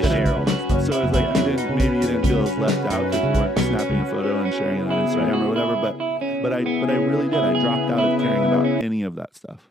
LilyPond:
<<
  \new Staff \with { instrumentName = "Clean electric guitar" } { \time 5/4 \key cis \minor \tempo 4 = 136 e'4 fis'4 e'8 e'4 dis'8 cis'4 | b8 cis'4 dis'8 e'4 b8 cis'4 cis'8 | cis'4 e'4 fis'8 e'4 e'8 cis'4 | b8 cis'4 e'8 gis'4 e'8 e'4 cis'8 | }
  \new Staff \with { instrumentName = "Analog synth pad" } { \time 5/4 \key cis \minor r1 r4 | r1 r4 | <cis b e' gis'>4.~ <cis b e' gis'>16 r2 r8 <cis b e' gis'>8.~ | <cis b e' gis'>8. r4 r16 <cis b e' b'>4. r4. | }
  \new Staff \with { instrumentName = "Fretless electric bass" } { \clef bass \time 5/4 \key cis \minor cis,8. cis,8 r16 fis,,8 r16 fis,,8 r16 e,8 r16 cis8 r16 e,8 | cis,8 r16 cis8. fis,8. cis8 r16 b,,8 r16 cis,16 r4 | r1 r4 | r1 r4 | }
  \new DrumStaff \with { instrumentName = "Drums" } \drummode { \time 5/4 <hh bd>8 <hh bd>8 <hh sn>8 <hh bd>8 hh8 <hh bd>8 <hh sn>8 hh8 <hh bd>8 hh8 | <hh bd>8 hh8 <hh sn>8 hh8 <hh sn>8 <hh bd>8 <hh sn>8 hh8 r4 | r4 r4 r4 r4 r4 | r4 r4 r4 r4 r4 | }
>>